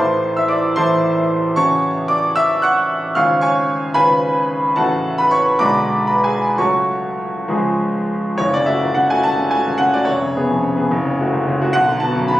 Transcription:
0.00 0.75 A1 medium
0.00 0.75 E3 soft
0.00 0.76 A3 soft
0.00 0.76 E4 soft
0.00 0.35 C5 medium
0.00 0.35 A5 medium
0.00 0.37 C6 medium
0.37 0.52 E5 medium
0.37 0.52 E6 medium
0.48 0.76 D5 medium
0.48 0.77 D6 medium
0.76 1.54 A1 medium
0.76 1.55 E3 soft
0.76 1.55 A3 soft
0.76 1.55 E4 soft
0.76 1.53 C5 medium
0.76 1.53 A5 medium
0.76 1.57 C6 medium
1.56 3.13 A1 medium
1.56 3.13 C#3 soft
1.56 3.13 C#4 soft
1.56 3.13 F#4 soft
1.56 2.07 C#5 medium
1.56 2.07 A5 medium
1.56 2.11 C#6 medium
2.08 2.35 D5 medium
2.08 2.37 D6 medium
2.36 2.62 E5 medium
2.36 2.63 E6 loud
2.62 3.13 F#5 medium
2.62 3.13 C#6 medium
2.62 3.16 F#6 medium
3.15 3.93 G#1 medium
3.15 3.93 C#3 medium
3.15 3.94 C#4 soft
3.15 3.94 F4 soft
3.15 3.42 F5 medium
3.15 3.40 C#6 medium
3.15 3.43 F6 medium
3.41 3.92 C#5 medium
3.41 3.92 G#5 medium
3.41 3.95 C#6 medium
3.94 4.75 G#1 medium
3.94 4.75 C#3 medium
3.94 4.76 C#4 medium
3.94 4.76 F4 medium
3.94 4.74 B4 medium
3.94 4.74 G#5 medium
3.94 4.78 B5 loud
4.76 5.59 A1 medium
4.76 5.59 C#3 soft
4.76 5.60 A3 medium
4.76 5.60 F#4 soft
4.76 5.17 A4 medium
4.76 5.17 F#5 medium
4.76 5.19 A5 medium
5.18 5.33 B4 medium
5.18 5.33 B5 medium
5.31 5.60 C#5 medium
5.31 5.61 C#6 medium
5.59 6.56 B1 medium
5.59 6.56 D3 medium
5.59 6.56 G#3 medium
5.59 6.57 F#4 medium
5.59 6.05 D5 medium
5.59 6.05 B5 medium
5.59 6.08 D6 medium
6.07 6.25 B4 medium
6.07 6.25 B5 medium
6.24 6.57 G#4 medium
6.24 6.59 G#5 medium
6.58 7.47 C#2 medium
6.58 7.47 F#3 soft
6.58 7.48 A3 soft
6.58 7.48 F#4 soft
6.58 8.07 C#5 medium
6.58 8.07 A5 soft
6.58 8.11 C#6 medium
7.48 8.37 C#2 medium
7.48 8.37 F3 soft
7.48 8.37 G#3 soft
7.48 8.37 G#4 soft
8.38 10.04 F#1 medium
8.38 8.53 C#5 medium
8.54 8.78 C#3 medium
8.54 8.68 D5 medium
8.66 8.81 A3 soft
8.66 8.81 F#4 soft
8.66 8.96 E5 medium
8.83 9.06 C#2 soft
8.94 9.20 C#3 soft
8.94 9.10 F#5 medium
9.10 9.24 A3 soft
9.10 9.25 F#4 medium
9.10 9.25 G#5 medium
9.23 9.48 C#2 medium
9.23 9.52 A5 medium
9.39 9.62 C#3 soft
9.51 9.65 A3 soft
9.51 9.66 F#4 soft
9.51 9.80 G#5 medium
9.67 9.89 C#2 soft
9.78 10.03 C#3 soft
9.78 9.93 F#5 medium
9.94 10.08 A3 soft
9.94 10.08 F#4 medium
9.94 10.08 D5 medium
10.05 10.89 F1 medium
10.05 11.74 C#5 medium
10.22 10.45 C#3 soft
10.37 10.49 B3 soft
10.37 10.49 G#4 medium
10.50 10.73 F2 soft
10.63 10.86 C#3 soft
10.77 10.90 B3 soft
10.77 10.90 G#4 soft
10.91 11.73 F#1 medium
11.05 11.28 C#3 medium
11.20 11.32 A3 soft
11.20 11.33 F#4 soft
11.32 11.55 C#2 medium
11.46 11.69 C#3 medium
11.61 11.74 A3 medium
11.61 11.74 F#4 medium
11.73 12.40 B1 medium
11.73 12.02 F#5 medium
11.88 12.11 D3 medium
12.00 12.15 B3 soft
12.00 12.15 F#4 medium
12.00 12.29 A5 medium
12.16 12.38 F#2 medium
12.28 12.40 D3 medium
12.28 12.40 B5 medium

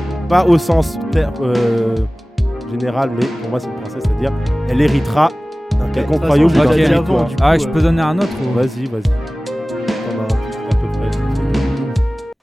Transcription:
0.00 0.56 C#2 medium
0.00 0.24 G#3 medium
0.00 0.25 C4 medium
0.00 0.25 D#4 medium
0.00 0.25 F4 loud
0.00 0.28 G#4 loud
0.11 closed hi-hat soft
0.28 0.88 G#3 medium
0.28 0.88 A#3 medium
0.28 0.88 C#4 medium
0.28 1.92 F4 medium
0.28 0.89 F4 medium
0.28 closed hi-hat soft
0.52 closed hi-hat soft
0.71 0.86 D#2 medium
0.71 kick loud
0.71 closed hi-hat medium
0.93 1.71 G#3 medium
0.93 1.72 A#3 medium
0.93 1.72 C#4 medium
0.93 1.72 G4 loud
0.93 closed hi-hat soft
1.13 1.27 D#2 medium
1.13 kick loud
1.13 closed hi-hat medium
1.36 closed hi-hat soft
1.55 snare loud
1.55 closed hi-hat medium
1.77 1.90 G#3 medium
1.77 1.90 A#3 medium
1.77 1.91 C#4 medium
1.77 1.91 F4 medium
1.77 closed hi-hat soft
1.97 kick medium
1.97 closed hi-hat medium
2.19 closed hi-hat soft
2.37 2.96 A#3 medium
2.37 2.97 C4 medium
2.37 2.97 D#4 medium
2.37 2.97 G4 medium
2.37 kick loud
2.37 closed hi-hat medium
2.61 closed hi-hat soft
2.80 closed hi-hat medium
3.01 3.58 A#3 loud
3.01 3.58 C4 medium
3.01 3.59 D#4 medium
3.01 3.59 F4 loud
3.01 closed hi-hat soft
3.22 snare loud
3.22 closed hi-hat medium
3.44 closed hi-hat soft
3.62 4.21 A#3 medium
3.62 4.22 C4 medium
3.62 4.22 D#4 medium
3.62 3.79 G4 medium
3.62 4.22 G4 medium
3.62 closed hi-hat soft
3.85 closed hi-hat soft
4.04 4.88 G#1 medium
4.04 4.49 G#4 loud
4.04 kick loud
4.04 closed hi-hat medium
4.27 5.05 A#3 medium
4.27 5.05 C4 medium
4.27 5.05 D#4 medium
4.27 5.06 G#4 loud
4.27 closed hi-hat soft
4.46 5.32 A#4 loud
4.46 kick medium
4.46 closed hi-hat medium
4.69 closed hi-hat soft
4.88 5.02 C2 loud
4.88 snare loud
4.88 closed hi-hat medium
5.10 5.23 A#3 medium
5.10 5.24 C4 medium
5.10 5.24 D#4 medium
5.10 5.24 G4 medium
5.10 closed hi-hat soft
5.30 6.97 G#4 loud
5.30 closed hi-hat medium
5.52 closed hi-hat soft
5.71 7.23 C#2 medium
5.71 6.30 G#3 medium
5.71 6.30 C4 medium
5.71 6.30 D#4 medium
5.71 6.31 F4 medium
5.71 kick loud
5.71 closed hi-hat medium
5.94 snare soft
5.94 closed hi-hat soft
6.13 closed hi-hat medium
6.34 6.91 G#3 loud
6.34 6.91 C4 medium
6.34 6.92 D#4 medium
6.34 6.92 F4 loud
6.34 closed hi-hat soft
6.55 snare loud
6.55 closed hi-hat medium
6.77 closed hi-hat soft
6.96 7.55 G#3 medium
6.96 7.55 A#3 medium
6.96 7.55 C#4 medium
6.96 7.56 F4 loud
6.96 closed hi-hat soft
7.19 closed hi-hat soft
7.38 7.52 D#2 medium
7.38 kick loud
7.38 closed hi-hat medium
7.60 8.38 G#3 loud
7.60 8.38 A#3 medium
7.60 8.39 C#4 medium
7.60 8.39 G4 loud
7.60 closed hi-hat soft
7.80 7.94 D#2 medium
7.80 kick loud
7.80 closed hi-hat medium
8.02 closed hi-hat soft
8.21 snare loud
8.21 closed hi-hat medium
8.43 8.57 G#3 medium
8.43 8.57 A#3 medium
8.43 8.57 C#4 medium
8.43 8.57 F4 medium
8.43 closed hi-hat soft
8.63 closed hi-hat medium
8.86 closed hi-hat soft
9.04 9.63 A#3 medium
9.04 9.63 C4 medium
9.04 9.64 D#4 medium
9.04 9.64 G4 medium
9.04 kick loud
9.04 closed hi-hat medium
9.04 cabasa soft
9.27 closed hi-hat soft
9.46 10.32 C5 loud
9.46 closed hi-hat loud
9.46 cabasa medium
9.68 10.25 A#3 loud
9.68 10.25 C4 medium
9.68 10.25 D#4 medium
9.68 10.26 F4 loud
9.68 closed hi-hat soft
9.68 cabasa soft
9.88 snare loud
9.88 closed hi-hat medium
9.88 cabasa soft
10.11 closed hi-hat soft
10.29 10.88 A#3 medium
10.29 10.88 C4 medium
10.29 10.89 D#4 medium
10.29 11.38 G#4 loud
10.29 10.89 G5 loud
10.29 kick medium
10.29 closed hi-hat loud
10.29 cabasa medium
10.52 closed hi-hat soft
10.52 cabasa soft
10.71 11.55 G#1 loud
10.71 kick loud
10.71 closed hi-hat medium
10.71 cabasa soft
10.93 11.71 A#3 medium
10.93 11.72 C4 medium
10.93 11.72 D#4 medium
10.93 11.72 G#4 loud
10.93 closed hi-hat soft
11.13 closed hi-hat medium
11.13 cabasa medium
11.35 11.97 A#4 loud
11.35 closed hi-hat soft
11.35 cabasa soft
11.54 11.69 C2 loud
11.54 snare loud
11.54 closed hi-hat medium
11.54 cabasa soft
11.76 11.90 A#3 medium
11.76 11.90 C4 medium
11.76 11.90 D#4 medium
11.76 11.90 G4 medium
11.76 closed hi-hat soft
11.96 12.33 A#4 loud
11.96 kick loud
11.96 closed hi-hat medium
11.96 cabasa medium
12.19 closed hi-hat soft
12.19 cabasa soft

